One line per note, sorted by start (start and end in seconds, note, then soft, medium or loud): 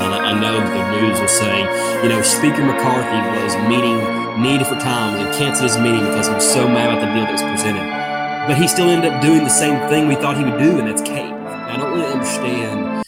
0.00 0.86 A#1 medium
0.00 0.54 A#2 medium
0.00 0.87 A#2 medium
0.00 0.20 A#3 medium
0.00 0.87 A#3 medium
0.00 0.87 C#4 medium
0.00 0.87 F4 medium
0.00 0.87 C#5 medium
0.00 0.57 D#5 medium
0.00 4.02 A#5 medium
0.00 0.54 D#6 loud
0.00 2.53 F6 soft
0.00 4.01 G#6 soft
0.19 1.94 A#3 medium
0.19 2.25 G6 medium
0.55 0.90 A#2 medium
0.55 1.97 C#5 medium
0.55 1.93 C#6 loud
0.90 4.36 A#1 medium
0.90 4.36 A#2 medium
0.90 1.24 A#2 medium
0.90 4.24 A#3 medium
0.90 4.36 A#3 medium
0.90 4.36 C#4 medium
0.90 4.24 C#4 medium
0.90 4.36 F4 medium
0.90 4.36 C#5 medium
1.26 1.60 A#2 medium
1.61 2.65 A#2 medium
1.95 2.29 A#3 medium
1.95 2.29 C5 medium
1.95 2.30 C6 medium
2.30 3.35 A#3 medium
2.30 3.72 A#4 medium
2.30 3.67 A#5 loud
2.53 4.01 E6 soft
2.66 2.99 A#2 medium
3.01 4.04 A#2 medium
3.36 3.69 A#3 medium
3.69 4.43 A#3 medium
3.69 4.16 C#5 medium
3.69 5.77 C#5 soft
3.69 4.39 C#6 loud
3.69 5.77 C#6 medium
4.05 4.43 A#2 medium
4.40 7.87 D2 medium
4.40 7.87 D3 medium
4.40 4.76 D3 medium
4.40 7.87 A3 medium
4.40 7.88 A3 medium
4.40 7.87 D4 medium
4.40 7.87 A4 medium
4.40 6.52 F5 medium
4.40 11.05 D6 medium
4.40 6.47 F6 loud
4.40 8.33 C7 medium
4.77 5.10 D3 medium
5.11 6.14 D3 medium
5.46 5.80 D4 medium
5.81 6.85 D4 soft
6.15 6.50 D3 medium
6.51 7.54 D3 medium
6.51 7.90 G#5 medium
6.51 7.88 G#6 loud
6.86 7.20 D4 soft
7.21 8.95 D4 medium
7.56 7.90 D3 medium
7.90 11.41 D2 medium
7.90 8.25 D3 medium
7.90 11.41 D3 medium
7.90 11.41 A3 medium
7.90 11.28 A3 medium
7.90 11.40 D4 medium
7.90 11.28 D4 medium
7.90 11.42 D4 medium
7.90 11.42 A4 medium
7.90 10.04 F#5 medium
7.90 10.03 F#6 medium
8.26 8.61 D3 medium
8.33 9.63 B6 medium
8.62 9.66 D3 soft
8.96 9.30 D4 soft
9.32 10.37 D4 soft
9.67 10.02 D3 medium
9.67 11.77 A4 soft
9.67 11.77 A5 soft
10.03 11.08 D3 soft
10.03 10.74 F5 medium
10.03 10.74 F6 medium
10.38 10.73 D4 soft
10.74 11.48 D4 soft
11.09 11.48 D3 soft
11.44 13.03 A1 medium
11.44 13.03 A2 soft
11.44 11.80 A2 soft
11.44 12.82 A3 soft
11.44 13.03 A3 medium
11.44 12.82 C4 soft
11.44 13.03 C4 medium
11.44 12.83 E4 soft
11.44 12.83 A4 soft
11.44 12.17 E5 medium
11.44 13.03 A5 soft
11.44 12.12 E6 medium
11.44 13.03 E6 soft
11.81 12.15 A2 soft
11.81 13.03 D5 soft
11.81 13.03 D6 soft
12.16 13.03 A2 soft
12.16 12.87 D5 medium
12.16 12.87 D6 medium
12.51 12.85 A3 soft
12.86 13.03 A3 soft
12.86 13.03 C4 soft
12.86 13.03 E4 soft
12.86 13.03 A4 soft
12.86 13.03 C5 soft
12.86 13.03 C6 soft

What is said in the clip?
And I, I know that the news was saying, you know, Speaker McCarthy was meeting many different times and canceled his meeting because he was so mad about the deal that was presented. But he still ended up doing the same thing we thought he would do, and that's cave. And I don't really understand